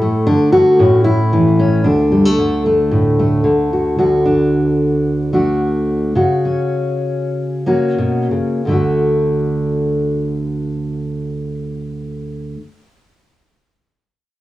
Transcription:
0.00 0.28 A2 medium
0.00 2.11 A3 soft
0.00 0.26 E4 soft
0.27 0.79 D3 medium
0.27 0.52 D4 medium
0.52 1.04 F#4 medium
0.79 1.85 A2 medium
0.79 1.58 C#4 soft
1.04 1.84 E4 loud
1.33 1.87 E3 medium
1.59 1.85 C#4 medium
1.84 3.97 D2 medium
1.84 3.72 D4 medium
2.12 2.25 G3 soft
2.25 2.65 A3 soft
2.38 3.43 D3 soft
2.66 3.18 A3 soft
2.91 3.45 A2 medium
3.19 3.96 A3 soft
3.44 6.15 D3 medium
3.73 3.96 F#4 soft
3.99 6.16 D2 medium
3.99 5.34 F#4 medium
4.25 5.33 D4 soft
5.33 6.12 A3 soft
5.33 6.13 D4 soft
5.33 6.16 F#4 medium
6.15 7.97 C#3 medium
6.15 7.65 F#4 medium
6.45 7.65 C#4 soft
7.66 8.61 A#3 soft
7.66 8.61 C#4 soft
7.66 8.61 F#4 soft
7.98 8.31 B2 medium
8.31 8.65 C#3 soft
8.65 12.54 D2 soft
8.65 12.56 D3 soft
8.65 12.58 A3 soft
8.71 12.60 D4 soft
8.71 12.62 F#4 soft

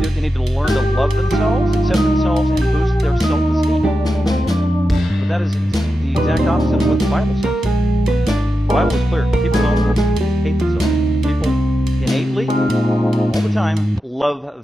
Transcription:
0.04 0.66 F1 medium
0.04 ride medium
0.46 ride soft
0.64 1.29 G1 medium
0.64 0.68 F#4 medium
0.64 snare medium
0.64 hi-hat pedal medium
0.64 ride medium
0.70 1.34 G4 medium
1.10 ride soft
1.30 1.92 G#1 medium
1.30 2.28 F3 medium
1.30 2.29 G#3 medium
1.30 2.29 D#4 medium
1.30 1.91 F4 medium
1.30 2.29 G4 medium
1.30 ride medium
1.73 ride soft
1.93 2.55 C2 medium
1.93 snare medium
1.93 hi-hat pedal soft
1.93 ride medium
1.98 2.61 D#4 medium
2.36 ride soft
2.57 3.18 A#1 medium
2.57 ride medium
2.62 3.03 G4 loud
3.00 3.21 F4 medium
3.00 ride soft
3.20 3.82 D#2 medium
3.20 3.87 D#4 medium
3.20 snare medium
3.20 hi-hat pedal medium
3.20 ride medium
3.63 ride soft
3.83 4.45 D2 medium
3.83 4.22 G#3 medium
3.83 4.22 D4 medium
3.83 4.25 D4 medium
3.83 4.23 G4 medium
4.05 snare medium
4.26 snare medium
4.30 4.47 C4 medium
4.47 5.08 F2 medium
4.47 4.98 D4 medium
4.47 snare medium
4.47 hi-hat pedal medium
4.90 kick medium
4.90 crash medium
5.10 5.71 G2 medium
5.52 ride soft
5.73 6.35 D#2 medium
5.73 snare medium
5.73 hi-hat pedal soft
5.73 ride medium
6.15 6.95 A#2 medium
6.15 6.37 B2 medium
6.15 6.95 G3 medium
6.15 6.96 D4 medium
6.15 6.96 D#4 medium
6.15 6.37 B4 medium
6.15 ride soft
6.37 6.98 D2 medium
6.37 6.80 C4 medium
6.37 6.80 C5 medium
6.37 ride medium
6.59 snare soft
6.80 7.00 C3 soft
6.80 7.00 D#4 medium
6.80 snare soft
6.80 ride soft
7.00 7.40 C2 medium
7.00 7.43 G3 soft
7.00 7.43 G4 medium
7.00 snare medium
7.00 hi-hat pedal medium
7.00 ride medium
7.43 7.53 C2 soft
7.43 7.63 A#3 medium
7.43 7.64 A#4 medium
7.43 ride soft
7.63 8.25 A#1 medium
7.63 8.06 G#3 medium
7.63 8.06 G#4 medium
7.63 ride medium
8.06 8.27 B3 medium
8.06 8.27 B4 medium
8.06 ride soft
8.26 8.88 G#1 medium
8.26 8.70 D4 medium
8.26 8.69 D5 medium
8.26 snare medium
8.26 hi-hat pedal medium
8.26 ride medium
8.69 8.88 G#3 medium
8.69 8.90 A#3 medium
8.69 8.88 B3 medium
8.69 8.89 D4 medium
8.69 8.89 F4 medium
8.69 8.90 A#4 medium
8.69 ride soft
8.90 9.52 B1 medium
8.90 9.33 B3 medium
8.90 9.33 B4 medium
8.90 snare soft
8.90 ride medium
9.33 9.53 A#3 medium
9.33 9.53 A#4 medium
9.33 kick medium
9.33 ride soft
9.52 10.15 A#1 medium
9.52 9.91 G#3 medium
9.52 9.92 B3 medium
9.52 9.92 D4 medium
9.52 9.93 G#4 medium
9.52 snare medium
9.52 hi-hat pedal soft
9.52 ride medium
9.56 9.97 A3 medium
9.56 9.96 A4 medium
9.75 snare soft
9.96 10.17 G#3 medium
9.96 10.17 G#4 medium
9.96 snare soft
9.96 ride soft
10.16 10.78 D#2 medium
10.16 ride medium
10.21 10.61 G3 medium
10.21 10.60 G4 medium
10.59 10.80 F3 medium
10.59 10.81 F4 medium
10.59 ride soft
10.80 11.42 D2 medium
10.80 11.24 C3 medium
10.80 11.24 D#4 medium
10.80 snare medium
10.80 hi-hat pedal soft
10.80 ride medium
11.23 11.44 D3 medium
11.23 11.44 D4 medium
11.23 ride soft
11.43 12.05 C2 medium
11.43 12.68 C3 medium
11.43 12.68 C4 medium
11.43 ride medium
11.86 ride soft
12.06 12.68 C3 medium
12.06 snare medium
12.06 hi-hat pedal soft
12.06 ride medium
12.48 13.29 G#3 medium
12.48 13.29 C4 soft
12.48 13.30 D#4 soft
12.48 13.30 F4 medium
12.48 ride soft
12.69 13.32 A#2 medium
12.69 ride medium
13.13 ride soft
13.33 13.95 G#2 medium
13.33 snare medium
13.33 hi-hat pedal soft
13.33 ride medium
13.76 ride soft
13.96 14.00 G2 medium

